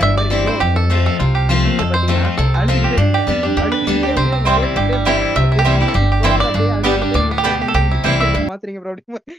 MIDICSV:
0, 0, Header, 1, 5, 480
1, 0, Start_track
1, 0, Key_signature, 0, "major"
1, 0, Tempo, 297619
1, 976, Time_signature, 4, 2, 24, 8
1, 13689, End_track
2, 0, Start_track
2, 0, Title_t, "Mandolin"
2, 0, Program_c, 0, 25
2, 7179, Note_on_c, 0, 60, 90
2, 7192, Note_on_c, 0, 64, 92
2, 7194, Note_on_c, 0, 72, 108
2, 7199, Note_on_c, 0, 79, 104
2, 7345, Note_off_c, 0, 60, 0
2, 7352, Note_off_c, 0, 64, 0
2, 7352, Note_off_c, 0, 72, 0
2, 7355, Note_off_c, 0, 79, 0
2, 8154, Note_on_c, 0, 60, 87
2, 8159, Note_on_c, 0, 64, 108
2, 8167, Note_on_c, 0, 72, 95
2, 8172, Note_on_c, 0, 79, 103
2, 8313, Note_off_c, 0, 60, 0
2, 8316, Note_off_c, 0, 64, 0
2, 8319, Note_off_c, 0, 72, 0
2, 8322, Note_off_c, 0, 79, 0
2, 9107, Note_on_c, 0, 60, 98
2, 9111, Note_on_c, 0, 64, 100
2, 9114, Note_on_c, 0, 72, 94
2, 9124, Note_on_c, 0, 79, 109
2, 9270, Note_off_c, 0, 60, 0
2, 9272, Note_off_c, 0, 64, 0
2, 9273, Note_off_c, 0, 72, 0
2, 9278, Note_off_c, 0, 79, 0
2, 10060, Note_on_c, 0, 60, 99
2, 10067, Note_on_c, 0, 64, 117
2, 10072, Note_on_c, 0, 72, 108
2, 10075, Note_on_c, 0, 79, 114
2, 10228, Note_off_c, 0, 60, 0
2, 10231, Note_off_c, 0, 64, 0
2, 10233, Note_off_c, 0, 72, 0
2, 10235, Note_off_c, 0, 79, 0
2, 11022, Note_on_c, 0, 59, 100
2, 11035, Note_on_c, 0, 67, 102
2, 11037, Note_on_c, 0, 74, 109
2, 11042, Note_on_c, 0, 79, 115
2, 11190, Note_off_c, 0, 59, 0
2, 11196, Note_off_c, 0, 67, 0
2, 11197, Note_off_c, 0, 74, 0
2, 11200, Note_off_c, 0, 79, 0
2, 11994, Note_on_c, 0, 59, 97
2, 12000, Note_on_c, 0, 67, 106
2, 12006, Note_on_c, 0, 74, 116
2, 12013, Note_on_c, 0, 79, 112
2, 12157, Note_off_c, 0, 59, 0
2, 12161, Note_off_c, 0, 67, 0
2, 12163, Note_off_c, 0, 74, 0
2, 12167, Note_off_c, 0, 79, 0
2, 12958, Note_on_c, 0, 60, 90
2, 12964, Note_on_c, 0, 64, 90
2, 12971, Note_on_c, 0, 72, 103
2, 12975, Note_on_c, 0, 79, 94
2, 13121, Note_off_c, 0, 60, 0
2, 13125, Note_off_c, 0, 64, 0
2, 13128, Note_off_c, 0, 72, 0
2, 13130, Note_off_c, 0, 79, 0
2, 13689, End_track
3, 0, Start_track
3, 0, Title_t, "Five-string banjo"
3, 0, Program_c, 1, 105
3, 0, Note_on_c, 1, 55, 59
3, 0, Note_on_c, 1, 64, 65
3, 43, Note_on_c, 1, 76, 111
3, 225, Note_off_c, 1, 55, 0
3, 276, Note_off_c, 1, 76, 0
3, 282, Note_on_c, 1, 74, 102
3, 455, Note_off_c, 1, 64, 0
3, 497, Note_on_c, 1, 64, 63
3, 759, Note_off_c, 1, 64, 0
3, 765, Note_on_c, 1, 72, 87
3, 771, Note_off_c, 1, 74, 0
3, 973, Note_on_c, 1, 67, 86
3, 988, Note_off_c, 1, 72, 0
3, 1211, Note_off_c, 1, 67, 0
3, 1228, Note_on_c, 1, 69, 86
3, 1452, Note_on_c, 1, 57, 60
3, 1694, Note_off_c, 1, 69, 0
3, 1714, Note_on_c, 1, 69, 84
3, 1922, Note_off_c, 1, 69, 0
3, 1928, Note_on_c, 1, 65, 62
3, 2136, Note_off_c, 1, 57, 0
3, 2175, Note_on_c, 1, 67, 60
3, 2383, Note_off_c, 1, 65, 0
3, 2402, Note_on_c, 1, 65, 61
3, 2664, Note_on_c, 1, 57, 50
3, 2839, Note_off_c, 1, 67, 0
3, 2883, Note_on_c, 1, 69, 87
3, 3089, Note_off_c, 1, 65, 0
3, 3125, Note_on_c, 1, 72, 103
3, 3149, Note_off_c, 1, 69, 0
3, 3323, Note_off_c, 1, 57, 0
3, 3372, Note_on_c, 1, 57, 59
3, 3619, Note_off_c, 1, 72, 0
3, 3626, Note_on_c, 1, 65, 66
3, 3825, Note_off_c, 1, 65, 0
3, 3831, Note_on_c, 1, 69, 78
3, 4053, Note_off_c, 1, 57, 0
3, 4100, Note_on_c, 1, 60, 58
3, 4322, Note_off_c, 1, 69, 0
3, 4329, Note_on_c, 1, 65, 56
3, 4583, Note_on_c, 1, 67, 56
3, 4759, Note_off_c, 1, 60, 0
3, 4791, Note_off_c, 1, 65, 0
3, 4797, Note_on_c, 1, 62, 61
3, 4806, Note_off_c, 1, 67, 0
3, 5066, Note_on_c, 1, 67, 73
3, 5280, Note_on_c, 1, 55, 60
3, 5485, Note_off_c, 1, 62, 0
3, 5533, Note_on_c, 1, 62, 65
3, 5761, Note_off_c, 1, 67, 0
3, 5761, Note_on_c, 1, 67, 74
3, 5988, Note_off_c, 1, 67, 0
3, 5994, Note_on_c, 1, 71, 96
3, 6195, Note_off_c, 1, 62, 0
3, 6246, Note_on_c, 1, 62, 62
3, 6502, Note_on_c, 1, 67, 50
3, 6718, Note_off_c, 1, 62, 0
3, 6724, Note_on_c, 1, 72, 84
3, 6732, Note_off_c, 1, 71, 0
3, 6974, Note_on_c, 1, 60, 74
3, 7197, Note_off_c, 1, 55, 0
3, 7203, Note_on_c, 1, 55, 55
3, 7408, Note_off_c, 1, 72, 0
3, 7460, Note_on_c, 1, 64, 63
3, 7636, Note_off_c, 1, 60, 0
3, 7682, Note_off_c, 1, 67, 0
3, 7688, Note_on_c, 1, 67, 60
3, 7939, Note_off_c, 1, 55, 0
3, 7946, Note_on_c, 1, 55, 59
3, 8119, Note_off_c, 1, 64, 0
3, 8161, Note_off_c, 1, 67, 0
3, 8167, Note_on_c, 1, 67, 60
3, 8417, Note_on_c, 1, 64, 53
3, 8645, Note_on_c, 1, 76, 94
3, 8881, Note_off_c, 1, 64, 0
3, 8900, Note_on_c, 1, 64, 68
3, 9004, Note_off_c, 1, 67, 0
3, 9011, Note_on_c, 1, 67, 100
3, 9023, Note_off_c, 1, 76, 0
3, 9117, Note_off_c, 1, 55, 0
3, 9123, Note_on_c, 1, 55, 61
3, 9364, Note_off_c, 1, 67, 0
3, 9383, Note_on_c, 1, 67, 66
3, 9481, Note_off_c, 1, 64, 0
3, 9488, Note_on_c, 1, 69, 84
3, 9591, Note_off_c, 1, 69, 0
3, 9597, Note_off_c, 1, 67, 0
3, 9597, Note_on_c, 1, 67, 90
3, 9847, Note_off_c, 1, 67, 0
3, 9867, Note_on_c, 1, 67, 59
3, 10097, Note_on_c, 1, 64, 64
3, 10326, Note_on_c, 1, 74, 96
3, 10559, Note_off_c, 1, 64, 0
3, 10566, Note_on_c, 1, 62, 70
3, 10990, Note_off_c, 1, 74, 0
3, 11043, Note_off_c, 1, 55, 0
3, 11049, Note_on_c, 1, 55, 64
3, 11253, Note_off_c, 1, 62, 0
3, 11318, Note_on_c, 1, 62, 68
3, 11535, Note_on_c, 1, 74, 88
3, 11736, Note_off_c, 1, 55, 0
3, 11787, Note_off_c, 1, 74, 0
3, 11793, Note_on_c, 1, 59, 64
3, 11903, Note_off_c, 1, 67, 0
3, 11903, Note_on_c, 1, 67, 83
3, 11973, Note_off_c, 1, 62, 0
3, 12015, Note_on_c, 1, 62, 60
3, 12262, Note_off_c, 1, 67, 0
3, 12281, Note_on_c, 1, 67, 54
3, 12392, Note_on_c, 1, 69, 84
3, 12452, Note_off_c, 1, 59, 0
3, 12474, Note_off_c, 1, 67, 0
3, 12494, Note_on_c, 1, 67, 87
3, 12495, Note_off_c, 1, 62, 0
3, 12502, Note_off_c, 1, 69, 0
3, 12764, Note_on_c, 1, 64, 73
3, 12984, Note_on_c, 1, 55, 61
3, 13234, Note_on_c, 1, 76, 102
3, 13255, Note_off_c, 1, 67, 0
3, 13419, Note_off_c, 1, 64, 0
3, 13458, Note_on_c, 1, 64, 57
3, 13668, Note_off_c, 1, 55, 0
3, 13689, Note_off_c, 1, 64, 0
3, 13689, Note_off_c, 1, 76, 0
3, 13689, End_track
4, 0, Start_track
4, 0, Title_t, "Steel-string acoustic guitar"
4, 0, Program_c, 2, 25
4, 10, Note_on_c, 2, 43, 99
4, 488, Note_on_c, 2, 52, 95
4, 504, Note_on_c, 2, 55, 81
4, 517, Note_on_c, 2, 60, 100
4, 525, Note_on_c, 2, 64, 98
4, 723, Note_off_c, 2, 64, 0
4, 737, Note_off_c, 2, 52, 0
4, 742, Note_on_c, 2, 64, 62
4, 745, Note_off_c, 2, 55, 0
4, 752, Note_off_c, 2, 60, 0
4, 784, Note_on_c, 2, 60, 46
4, 927, Note_off_c, 2, 43, 0
4, 961, Note_off_c, 2, 64, 0
4, 981, Note_on_c, 2, 41, 87
4, 982, Note_off_c, 2, 60, 0
4, 1447, Note_on_c, 2, 53, 69
4, 1456, Note_on_c, 2, 57, 74
4, 1463, Note_on_c, 2, 60, 89
4, 1474, Note_on_c, 2, 65, 100
4, 1891, Note_off_c, 2, 41, 0
4, 1906, Note_off_c, 2, 53, 0
4, 1911, Note_off_c, 2, 57, 0
4, 1915, Note_off_c, 2, 60, 0
4, 1920, Note_off_c, 2, 65, 0
4, 1936, Note_on_c, 2, 48, 86
4, 2405, Note_on_c, 2, 53, 92
4, 2415, Note_on_c, 2, 57, 93
4, 2428, Note_on_c, 2, 60, 108
4, 2435, Note_on_c, 2, 65, 97
4, 2847, Note_off_c, 2, 48, 0
4, 2864, Note_off_c, 2, 53, 0
4, 2869, Note_off_c, 2, 57, 0
4, 2876, Note_off_c, 2, 60, 0
4, 2879, Note_off_c, 2, 65, 0
4, 2887, Note_on_c, 2, 41, 95
4, 3350, Note_on_c, 2, 53, 86
4, 3360, Note_on_c, 2, 57, 83
4, 3372, Note_on_c, 2, 60, 90
4, 3379, Note_on_c, 2, 65, 84
4, 3801, Note_off_c, 2, 41, 0
4, 3816, Note_off_c, 2, 53, 0
4, 3821, Note_off_c, 2, 57, 0
4, 3827, Note_off_c, 2, 60, 0
4, 3830, Note_off_c, 2, 65, 0
4, 3849, Note_on_c, 2, 48, 98
4, 4322, Note_on_c, 2, 53, 97
4, 4324, Note_on_c, 2, 57, 92
4, 4338, Note_on_c, 2, 60, 89
4, 4347, Note_on_c, 2, 65, 109
4, 4762, Note_off_c, 2, 48, 0
4, 4781, Note_off_c, 2, 53, 0
4, 4782, Note_off_c, 2, 57, 0
4, 4789, Note_off_c, 2, 60, 0
4, 4793, Note_off_c, 2, 65, 0
4, 4800, Note_on_c, 2, 43, 96
4, 5271, Note_on_c, 2, 55, 82
4, 5285, Note_on_c, 2, 59, 77
4, 5297, Note_on_c, 2, 62, 95
4, 5309, Note_on_c, 2, 67, 97
4, 5516, Note_off_c, 2, 67, 0
4, 5523, Note_off_c, 2, 55, 0
4, 5530, Note_off_c, 2, 59, 0
4, 5535, Note_on_c, 2, 67, 63
4, 5536, Note_off_c, 2, 62, 0
4, 5561, Note_on_c, 2, 62, 59
4, 5716, Note_off_c, 2, 43, 0
4, 5753, Note_off_c, 2, 67, 0
4, 5754, Note_on_c, 2, 50, 94
4, 5765, Note_off_c, 2, 62, 0
4, 6239, Note_on_c, 2, 55, 98
4, 6254, Note_on_c, 2, 59, 91
4, 6262, Note_on_c, 2, 62, 95
4, 6270, Note_on_c, 2, 67, 107
4, 6474, Note_off_c, 2, 67, 0
4, 6486, Note_off_c, 2, 55, 0
4, 6493, Note_on_c, 2, 67, 65
4, 6494, Note_off_c, 2, 59, 0
4, 6498, Note_off_c, 2, 62, 0
4, 6530, Note_on_c, 2, 62, 52
4, 6673, Note_off_c, 2, 50, 0
4, 6711, Note_off_c, 2, 67, 0
4, 6717, Note_on_c, 2, 48, 96
4, 6730, Note_off_c, 2, 62, 0
4, 7187, Note_on_c, 2, 52, 74
4, 7203, Note_on_c, 2, 55, 81
4, 7215, Note_on_c, 2, 60, 96
4, 7219, Note_on_c, 2, 64, 81
4, 7635, Note_off_c, 2, 48, 0
4, 7653, Note_off_c, 2, 52, 0
4, 7660, Note_off_c, 2, 55, 0
4, 7666, Note_off_c, 2, 60, 0
4, 7668, Note_off_c, 2, 64, 0
4, 7676, Note_on_c, 2, 43, 88
4, 8149, Note_on_c, 2, 52, 86
4, 8163, Note_on_c, 2, 55, 86
4, 8172, Note_on_c, 2, 60, 105
4, 8180, Note_on_c, 2, 64, 112
4, 8595, Note_off_c, 2, 43, 0
4, 8614, Note_off_c, 2, 52, 0
4, 8621, Note_off_c, 2, 55, 0
4, 8625, Note_off_c, 2, 60, 0
4, 8629, Note_off_c, 2, 64, 0
4, 8639, Note_on_c, 2, 48, 92
4, 9107, Note_on_c, 2, 52, 80
4, 9124, Note_on_c, 2, 55, 83
4, 9131, Note_on_c, 2, 60, 81
4, 9140, Note_on_c, 2, 64, 93
4, 9339, Note_off_c, 2, 64, 0
4, 9359, Note_on_c, 2, 64, 68
4, 9361, Note_off_c, 2, 52, 0
4, 9370, Note_off_c, 2, 55, 0
4, 9373, Note_off_c, 2, 60, 0
4, 9392, Note_on_c, 2, 60, 56
4, 9557, Note_off_c, 2, 48, 0
4, 9582, Note_on_c, 2, 43, 91
4, 9585, Note_off_c, 2, 64, 0
4, 9601, Note_off_c, 2, 60, 0
4, 10048, Note_on_c, 2, 52, 105
4, 10063, Note_on_c, 2, 55, 96
4, 10075, Note_on_c, 2, 60, 108
4, 10077, Note_on_c, 2, 64, 110
4, 10294, Note_off_c, 2, 64, 0
4, 10313, Note_off_c, 2, 52, 0
4, 10314, Note_on_c, 2, 64, 55
4, 10320, Note_off_c, 2, 55, 0
4, 10326, Note_off_c, 2, 60, 0
4, 10354, Note_on_c, 2, 60, 49
4, 10510, Note_off_c, 2, 43, 0
4, 10544, Note_off_c, 2, 64, 0
4, 10548, Note_on_c, 2, 43, 91
4, 10564, Note_off_c, 2, 60, 0
4, 11026, Note_on_c, 2, 55, 85
4, 11041, Note_on_c, 2, 59, 82
4, 11056, Note_on_c, 2, 62, 89
4, 11062, Note_on_c, 2, 67, 96
4, 11246, Note_off_c, 2, 67, 0
4, 11265, Note_on_c, 2, 67, 59
4, 11283, Note_off_c, 2, 55, 0
4, 11288, Note_off_c, 2, 62, 0
4, 11291, Note_off_c, 2, 59, 0
4, 11307, Note_on_c, 2, 62, 54
4, 11475, Note_off_c, 2, 43, 0
4, 11501, Note_off_c, 2, 67, 0
4, 11518, Note_on_c, 2, 45, 88
4, 11522, Note_off_c, 2, 62, 0
4, 11983, Note_off_c, 2, 45, 0
4, 12010, Note_on_c, 2, 47, 96
4, 12470, Note_off_c, 2, 47, 0
4, 12489, Note_on_c, 2, 48, 92
4, 12963, Note_on_c, 2, 52, 82
4, 12978, Note_on_c, 2, 55, 73
4, 12996, Note_on_c, 2, 60, 84
4, 12999, Note_on_c, 2, 64, 104
4, 13410, Note_off_c, 2, 48, 0
4, 13428, Note_off_c, 2, 52, 0
4, 13436, Note_off_c, 2, 55, 0
4, 13445, Note_off_c, 2, 60, 0
4, 13447, Note_off_c, 2, 64, 0
4, 13461, Note_on_c, 2, 43, 91
4, 13689, Note_off_c, 2, 43, 0
4, 13689, End_track
5, 0, Start_track
5, 0, Title_t, "Upright bass"
5, 0, Program_c, 3, 32
5, 9, Note_on_c, 3, 31, 86
5, 756, Note_off_c, 3, 31, 0
5, 972, Note_on_c, 3, 41, 94
5, 1717, Note_off_c, 3, 41, 0
5, 1926, Note_on_c, 3, 36, 94
5, 2672, Note_off_c, 3, 36, 0
5, 2885, Note_on_c, 3, 41, 90
5, 3630, Note_off_c, 3, 41, 0
5, 3833, Note_on_c, 3, 36, 84
5, 4582, Note_off_c, 3, 36, 0
5, 4789, Note_on_c, 3, 43, 81
5, 5168, Note_off_c, 3, 43, 0
5, 5269, Note_on_c, 3, 41, 90
5, 5683, Note_off_c, 3, 41, 0
5, 5747, Note_on_c, 3, 40, 89
5, 6162, Note_off_c, 3, 40, 0
5, 6226, Note_on_c, 3, 38, 74
5, 6641, Note_off_c, 3, 38, 0
5, 6703, Note_on_c, 3, 36, 84
5, 7456, Note_off_c, 3, 36, 0
5, 7672, Note_on_c, 3, 31, 92
5, 8422, Note_off_c, 3, 31, 0
5, 8635, Note_on_c, 3, 36, 90
5, 9385, Note_off_c, 3, 36, 0
5, 9592, Note_on_c, 3, 31, 100
5, 10344, Note_off_c, 3, 31, 0
5, 10555, Note_on_c, 3, 31, 101
5, 11307, Note_off_c, 3, 31, 0
5, 11513, Note_on_c, 3, 38, 91
5, 12268, Note_off_c, 3, 38, 0
5, 12479, Note_on_c, 3, 36, 93
5, 12859, Note_off_c, 3, 36, 0
5, 12972, Note_on_c, 3, 36, 87
5, 13383, Note_off_c, 3, 36, 0
5, 13464, Note_on_c, 3, 38, 88
5, 13689, Note_off_c, 3, 38, 0
5, 13689, End_track
0, 0, End_of_file